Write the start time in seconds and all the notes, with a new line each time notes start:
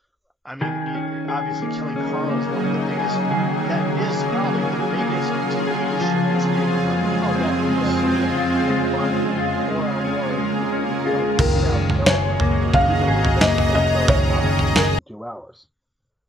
0.59 C#3 D#3 F#3 A#3 D#4 G#4
0.95 C#4
1.28 G#4
1.62 A#3
1.96 C#4
2.30 A#3
2.64 C#4
2.97 G#4
3.31 D#3 F4 G#4
3.64 C#4
3.98 G#4
4.32 A#3
4.66 C#4
4.99 A#3
5.33 C#4
5.67 G#4
5.99 F2 F3 G#3 C4 F4
6.34 C4
6.68 F4
7.01 G#3
7.35 C4
7.69 G#3
8.03 C4
8.36 F4
8.69 G#3 A#3 F4
9.03 C#4
9.37 F4
9.71 G#3
10.04 C#4
10.38 G#3
10.72 C#4
11.06 F4 G#4
11.39 F#1 D#3 F#4 G#4 A#4 D#5 A#5, kick, floor tom, crash
11.73 F#1 C#4
11.90 floor tom
12.06 F#1 G#4 C#5, snare
12.40 F#1 A#3, floor tom
12.73 F#1 C#4 F5, kick, floor tom
13.08 G#1 G#4
13.25 floor tom
13.41 F#1 A#3 D#5, snare
13.58 floor tom
13.75 F1 C#4 D#5
14.07 F#1 D#3 C#5 G#5, kick, floor tom
14.43 F#1 C#4
14.59 floor tom
14.76 F#1 G#4 A#4, snare